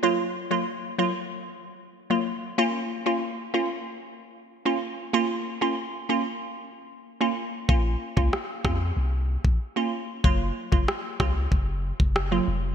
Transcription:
<<
  \new Staff \with { instrumentName = "Synth pluck" } { \time 4/4 \key des \major \tempo 4 = 94 <ges bes f'>8. <ges bes f'>16 r8 <ges bes f'>16 r4. <ges bes f'>16 r8 | <bes des' f'>8. <bes des' f'>16 r8 <bes des' f'>16 r4. <bes des' f'>16 r8 | <bes des' f'>8. <bes des' f'>16 r8 <bes des' f'>16 r4. <bes des' f'>16 r8 | <bes des' f'>8. <bes des' f'>16 r8 <bes des' f'>16 r4. <bes des' f'>16 r8 |
<ges bes f'>8. <ges bes f'>16 r8 <ges bes f'>16 r4. <ges bes f'>16 r8 | }
  \new Staff \with { instrumentName = "Sub bass" } { \clef bass \time 4/4 \key des \major r1 | r1 | r1 | bes,,8 r16 des,16 r8 f,8 c,8. bes,,16 r4 |
ges,,8 r16 ges,,16 r8 des,8 ges,,8. ges,,8. f,,8 | }
  \new DrumStaff \with { instrumentName = "Drums" } \drummode { \time 4/4 r4 r4 r4 r4 | r4 r4 r4 r4 | r4 r4 r4 r4 | bd8. bd16 ss8 <bd ss>8 r8. bd16 r4 |
bd8. bd16 ss8 <bd ss>8 bd8. bd16 ss4 | }
>>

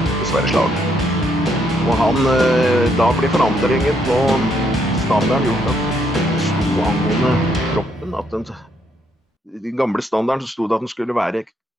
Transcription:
<<
  \new Staff \with { instrumentName = "Overdriven electric guitar" } { \clef bass \time 4/4 \key c \major \tempo 4 = 128 <g, d>8 <g, d>8 <g, e>8 <g, e>8 <g, d>8 <g, d>8 <g, e>8 <g, e>8 | <g, d>8 <g, d>8 <g, e>8 <g, e>8 <g, d>8 <g, d>8 <g, e>8 <g, e>8 | <c, g,>8 <c, g,>8 <c, a,>8 <c, a,>8 <c, g,>8 <c, g,>8 <c, a,>8 <c, a,>8 | <g, d>8 <g, d>8 <g, e>8 <g, e>8 <g, d>8 <g, d>8 <g, e>8 <g, e>8 |
<c, g, c>8 r2. r8 | }
  \new Staff \with { instrumentName = "Fingered electric bass" } { \clef bass \time 4/4 \key c \major g,,8 c,8 e,8 g,8 f,8 e,8 b,,8 b,,8 | g,,8 c,8 e,8 g,8 f,8 e,8 b,,8 b,,8 | c,,8 f,,8 a,,8 c,8 bes,,8 a,,8 e,,8 a,,8 | g,,8 c,8 e,8 g,8 f,8 e,8 b,,8 b,,8 |
c,,8 r2. r8 | }
  \new DrumStaff \with { instrumentName = "Drums" } \drummode { \time 4/4 <hh bd>8 hh8 <hh sn>8 hh8 <hh bd>8 <hh bd>8 <hh sn>8 hh8 | <hh bd>8 hh8 <hh sn>8 hh8 <hh bd>8 <hh bd>8 <hh sn>8 hh8 | <hh bd>8 hh8 <hh sn>8 hh8 <hh bd>8 <hh bd>8 <hh sn>8 hh8 | <hh bd>8 hh8 <hh sn>8 hh8 <hh bd>8 <hh bd>8 sn16 tommh16 toml16 tomfh16 |
<bd rb tomfh>4 r4 r4 r4 | }
>>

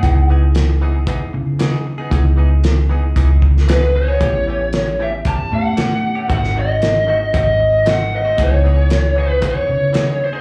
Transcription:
<<
  \new Staff \with { instrumentName = "Lead electric guitar" } { \time 4/4 \key cis \minor \tempo 4 = 115 fis''8 r2. r8 | r2. b'8 cis''8~ | cis''4. e''8 a''8 fis''4. | fis''8 dis''4. dis''4 fis''8 dis''8 |
cis''4. b'8 cis''4. bis'8 | }
  \new Staff \with { instrumentName = "Tine electric piano" } { \time 4/4 \key cis \minor <b dis' e' gis'>1 | <b dis' e' gis'>1 | <b cis' e' g'>2~ <b cis' e' g'>8 <b cis' e' g'>4. | <bis dis' fis' a'>1 |
<b dis' e' gis'>1 | }
  \new Staff \with { instrumentName = "Clean electric guitar" } { \time 4/4 \key cis \minor <e b dis' gis'>16 r16 <e b dis' gis'>16 r8. <e b dis' gis'>16 r16 <e b dis' gis'>16 r8. <e b dis' gis'>16 r8 <b dis' gis'>16 | <e b dis' gis'>16 r16 <e b dis' gis'>16 r8. <e b dis' gis'>16 r16 <e b dis' gis'>16 r8. <e b dis' gis'>16 r8 <b dis' gis'>16 | <e a cis' g'>16 r16 <e a cis' g'>16 r8. <e a cis' g'>16 r16 <e a cis' g'>16 r8. <e a cis' g'>16 r8 <a cis' g'>16 | <dis a bis fis'>16 r16 <dis a bis fis'>16 r8. <dis a bis fis'>16 r16 <dis a bis fis'>16 r8. <dis a bis fis'>16 r8 <a bis fis'>16 |
<e b dis' gis'>16 r16 <e b dis' gis'>16 r8. <e b dis' gis'>16 r16 <e b dis' gis'>16 r8. <e b dis' gis'>16 r8 <b dis' gis'>16 | }
  \new Staff \with { instrumentName = "Fingered electric bass" } { \clef bass \time 4/4 \key cis \minor cis,2 b,,8 cis4. | cis,2 cis,2 | a,,2 g,,8 a,4. | gis,,2 gis,,2 |
cis,2 b,,8 cis4. | }
  \new DrumStaff \with { instrumentName = "Drums" } \drummode { \time 4/4 <hh bd>4 <hh sn>4 <hh bd>4 <hh sn>4 | <hh bd>4 <hh sn>4 <hh bd>8 bd16 sn16 <hh sn>4 | <hh bd>4 <hh sn>4 <hh bd>4 <hh sn>4 | <hh bd>16 sn8. <hh sn>4 <hh bd>4 <hh sn>4 |
<hh bd>4 <hh sn>4 <hh bd>4 <hh sn>4 | }
>>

